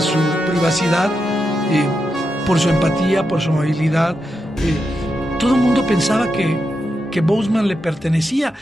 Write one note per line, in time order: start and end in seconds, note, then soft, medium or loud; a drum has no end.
0.00 0.69 B1 loud
0.00 0.86 D#3 loud
0.00 2.10 F#3 loud
0.07 0.52 F#3 loud
0.07 0.51 F#4 loud
0.55 0.78 F#3 loud
0.55 0.78 F#4 loud
0.79 0.91 A#3 loud
0.79 1.03 A#4 loud
1.03 4.07 C#2 loud
1.03 4.05 C#3 loud
1.03 1.12 C#3 medium
1.03 2.10 G#3 loud
1.03 2.13 G#4 loud
1.13 1.21 C#3 medium
1.22 1.30 C#3 medium
1.31 1.39 C#3 medium
1.40 1.48 C#3 medium
1.49 1.58 C#3 medium
1.59 1.67 C#3 medium
1.69 1.77 C#3 medium
1.78 1.87 C#3 medium
1.88 1.97 C#3 medium
1.98 2.06 C#3 medium
2.07 2.16 C#3 medium
2.13 4.10 F3 loud
2.13 3.88 C#4 loud
2.13 3.88 C#5 loud
2.17 2.26 C#3 medium
2.27 2.35 C#3 medium
2.37 2.45 C#3 medium
2.46 2.55 C#3 medium
2.56 2.64 C#3 medium
2.66 2.74 C#3 medium
2.75 2.84 C#3 medium
2.85 2.94 C#3 medium
2.95 3.04 C#3 loud
3.06 3.14 C#3 loud
3.15 3.24 C#3 loud
3.25 3.34 C#3 loud
3.35 3.44 C#3 loud
3.45 3.54 C#3 loud
3.56 3.65 C#3 loud
3.67 3.76 C#3 loud
3.78 3.87 C#3 loud
3.89 3.99 C#3 loud
4.00 4.10 C#3 loud
4.11 4.21 C#3 loud
4.22 4.31 C#3 loud
4.32 4.42 C#3 loud
4.44 4.53 C#3 loud
4.56 7.69 C#2 loud
4.56 7.69 C#3 loud
4.56 4.64 C#3 medium
4.56 7.69 F3 loud
4.56 7.67 C#4 loud
4.56 7.68 C#5 loud
4.56 concert bass drum medium
4.56 crash medium
4.64 4.71 C#3 medium
4.72 4.79 C#3 medium
4.79 4.87 C#3 medium
4.87 4.94 C#3 medium
4.94 5.01 C#3 medium
5.01 5.08 C#3 loud
5.09 5.16 C#3 medium
5.16 5.23 C#3 medium
5.24 5.31 C#3 loud
5.31 5.38 C#3 medium
5.38 5.45 C#3 medium
5.45 5.52 C#3 medium
5.52 5.59 C#3 medium
5.59 5.67 C#3 loud
5.67 5.74 C#3 medium
5.74 5.81 C#3 medium
5.82 5.89 C#3 loud
5.89 5.96 C#3 loud
5.97 6.04 C#3 medium
6.04 6.11 C#3 medium
6.11 6.19 C#3 medium
6.20 6.26 C#3 medium
6.26 6.34 C#3 medium
6.34 6.41 C#3 loud
6.41 6.48 C#3 medium
6.48 6.55 C#3 medium
6.55 6.63 C#3 medium
6.63 6.70 C#3 loud
6.70 6.77 C#3 medium
6.77 6.84 C#3 loud
6.84 6.92 C#3 loud
6.92 6.99 C#3 medium
6.99 7.06 C#3 medium
7.07 7.14 C#3 medium
7.14 7.21 C#3 medium
7.21 7.28 C#3 medium
7.28 7.35 C#3 medium
7.35 7.42 C#3 medium
7.42 7.49 C#3 medium
7.49 7.56 C#3 loud
7.56 7.63 C#3 medium
7.63 7.70 C#3 loud